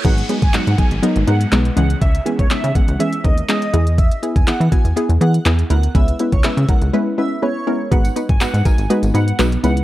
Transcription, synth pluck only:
\new Staff \with { instrumentName = "Synth pluck" } { \time 4/4 \key gis \minor \tempo 4 = 122 <fis gis b dis' gis'>8 <fis gis b dis' gis'>8 <fis gis b dis' fis'>8 <fis gis b dis' gis'>8 <fis gis b dis' ais'>8 <fis gis b dis' ais'>8 <fis gis b dis' b'>8 <e gis b cis' gis'>8~ | <e gis b cis' gis'>8 <e gis b cis' gis'>8 <e gis b cis' dis'>8 <e gis b cis' gis'>8 <e gis b cis' gis'>8 <e gis b cis' ais'>8 <e gis b cis' gis'>8 <b e' gis'>8~ | <b e' gis'>8 <b e' gis'>8 <b e' gis'>8 <b e' fis'>8 <b e' gis'>8 <b e' gis'>8 <b e' gis'>8 <b e' ais'>8 | <gis b cis' e' b'>8 <gis b cis' e' b'>8 <gis b cis' e' b'>8 <gis b cis' e' ais'>8 <gis b cis' e' b'>8 <gis b cis' e' b'>8 <gis b cis' e' b'>8 <gis b cis' e' ais'>8 |
<gis b dis' fis' b'>8 <gis b dis' fis' b'>8 <gis b dis' fis' b'>8 <gis b dis' fis' ais'>8 <gis b dis' fis' b'>8 <gis b dis' fis' b'>8 <gis b dis' fis' b'>8 <gis b cis' e' b'>8 | }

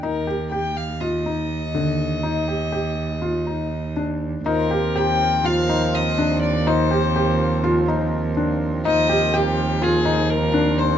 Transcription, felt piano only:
\new Staff \with { instrumentName = "Felt piano" } { \time 9/8 \key ees \major \tempo 4. = 82 ees'8 g'8 g'4 f'8 ees'4 d4 | ees'8 g'8 g'4 f'8 ees'4 d'4 | ees'8 g'8 g'4 f'8 ees'4 d'4 | ees'8 g'8 g'4 f'8 ees'4 d'4 |
ees'8 g'8 g'4 f'8 ees'4 d'4 | }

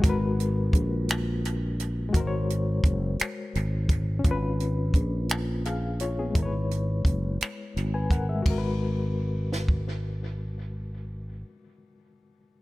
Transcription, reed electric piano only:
\new Staff \with { instrumentName = "Reed electric piano" } { \time 6/8 \key gis \minor \tempo 4. = 57 << { r2. | r2. | r2 <gis' eis''>8 <eis' cis''>16 <b gis'>16~ | <b gis'>16 r2 <b' gis''>16 <ais' fis''>16 <gis' e''>16~ |
<gis' e''>16 r2 r8. | r2. | } \\ { <gis fis' ais' b'>2. | <gis fis' ais' bis' cis''>2. | <cis' eis' b'>2 r4 | <gis e' ais' b' cis''>2. |
<gis fis' ais' b'>2.~ | <gis fis' ais' b'>2. | } >> }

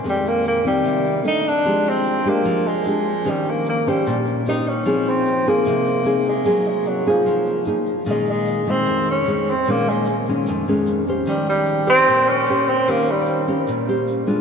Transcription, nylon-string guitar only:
\new Staff \with { instrumentName = "Nylon-string guitar" } { \time 4/4 \key bes \dorian \tempo 4 = 150 << { <ees aes c'>4. <ees c'>4. <ees a d'>8 r8 | <aes d' g'>4. <aes d' g'>4. <aes d' g'>8 r8 | <des' g' c''>4. <des' g' c''>4. <des' g' c''>8 r8 | <c' ees' aes'>4. <c' ees' aes'>4. <c' ees' aes'>8 r8 |
<bes ees' aes'>4. <bes ees' aes'>4. <bes ees' aes'>8 r8 | <ees aes des'>4. <ees aes>4. <ees aes des'>8 r8 | <ees aes des'>4 r8 <ees aes des'>4 <ees aes des'>4 <des' g' c''>8~ | <des' g' c''>4. <g' c''>4. <des' g' c''>8 r8 |
<des' g' c''>4. <des' g' c''>4 <des' g' c''>4 <aes d' f'>8 | } \\ { f,2 c4 r4 | f2 f2 | ees2 bes,2 | f2 c2 |
ges2 f2 | bes,2 f,2 | bes,2 f,2 | ees2 bes,2 |
ees2 bes,2 | } >> }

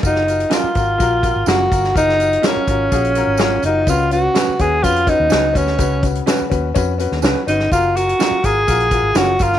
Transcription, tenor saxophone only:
\new Staff \with { instrumentName = "Tenor saxophone" } { \time 4/4 \key fis \major \tempo 4 = 125 dis'4 eis'2 fis'4 | dis'4 cis'2~ cis'8 dis'8 | eis'8 fis'4 gis'8 eis'8 dis'4 cis'8~ | cis'8 r2. dis'8 |
eis'8 fis'4 gis'4. fis'8 eis'8 | }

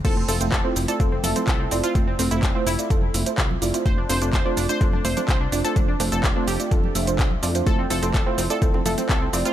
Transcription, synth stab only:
\new Staff \with { instrumentName = "Synth stab" } { \time 4/4 \key f \major \tempo 4 = 126 <a c' e' f' c''>16 r16 <a c' e' f' c''>16 <a c' e' f' c''>8 <a c' e' f' c''>8 <a c' e' f' d''>16 <a c' e' f' a'>16 r16 <a c' e' f' e''>16 <a c' e' f' c''>16 <e' f'>16 r16 <a c' e' f' d''>16 <a c' e' f' c''>16 | <a c' e' f' c''>16 r16 <a c' e' f' c''>16 <a c' e' f' c''>8 <a c' e' f' c''>8 <a c' e' f' d''>16 <a c' e' f' a'>16 r16 <a c' e' f' e''>16 <a c' e' f' c''>16 <e' f'>16 r16 <a c' e' f' d''>16 <a c' e' f' c''>16 | <a c' d' f' c''>16 r16 <a c' d' f' c''>16 <a c' d' f' c''>8 <a c' d' f' c''>8 <a c' d' f' d''>16 <a c' d' f' a'>16 r16 <a c' d' f' e''>16 <a c' d' f' c''>16 f'16 r16 <a c' d' f' d''>16 <a c' d' f' c''>16 | <a c' d' f' c''>16 r16 <a c' d' f' c''>16 <a c' d' f' c''>8 <a c' d' f' c''>8 <a c' d' f' d''>16 <a c' d' f' a'>16 r16 <a c' d' f' e''>16 <a c' d' f' c''>16 <a c' d'>16 r16 <a c' d' f' d''>16 <a c' d' f' c''>16 |
<a c' e' f' c''>16 r16 <a c' e' f' c''>16 <a c' e' f' c''>8 <a c' e' f' c''>8 <a c' e' f' d''>16 <a c' e' f' a'>16 r16 <a c' e' f' e''>16 <a c' e' f' c''>16 <a c' e' f' c''>16 r16 <a c' e' f' d''>16 <a c' e' f' c''>16 | }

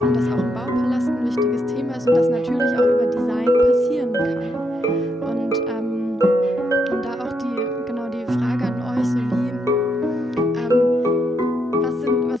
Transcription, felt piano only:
\new Staff \with { instrumentName = "Felt piano" } { \time 3/4 \key e \major \tempo 4 = 87 b,8 fis8 b8 dis'4. | e8 b8 gis'8 b4. | e8 cis'8 e8 cis'4. | fis8 cis'8 fis'8 cis'4. |
b,8 fis8 b,8 fis8 b8 dis'8 | e8 b8 e8 b8 e8 b8 | }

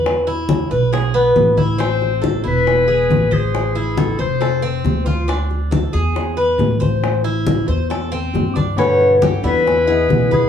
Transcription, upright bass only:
\new Staff \with { instrumentName = "Upright bass" } { \clef bass \time 4/4 \key e \phrygian \tempo 4 = 137 e,4. b,,4. a,,4~ | a,,4. e,,4. a,,4~ | a,,4. f,,4. d,4~ | d,4. e,4. a,,4~ |
a,,4. e,4. g,4~ | g,4. e,4. b,,4 | }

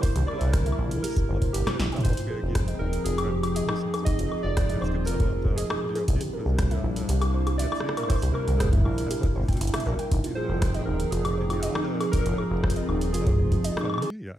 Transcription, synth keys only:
\new Staff \with { instrumentName = "Synth keys" } { \time 4/4 \key f \dorian \tempo 4 = 119 c''8 d''8 bes'4 bes'4 g'8. r16 | c''4. bes'8 aes'8 g'8 aes'4 | ees''8. d''8. c''8 bes'4 aes'8. r16 | r2. d''4 |
c''8 bes'8 aes'8 bes'4 r4. | r8 c''4 bes'8 aes'4. r8 | bes'2 aes'4. r8 | }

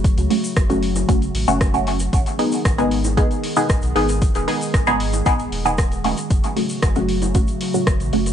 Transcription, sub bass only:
\new Staff \with { instrumentName = "Sub bass" } { \clef bass \time 4/4 \key gis \phrygian \tempo 4 = 115 fis,,16 cis,16 r8 fis,,4 fis,,8 a,,16 fis,,4~ fis,,16 | gis,,16 r8. gis,,4~ gis,,16 r8. gis,,16 b,,16 gis,,8~ | gis,,16 dis,,16 r8 gis,,4 gis,,8 dis,,4~ dis,,16 r16 | fis,,16 r8. fis,,4~ fis,,16 r8. fis,,16 a,,16 fis,,8 | }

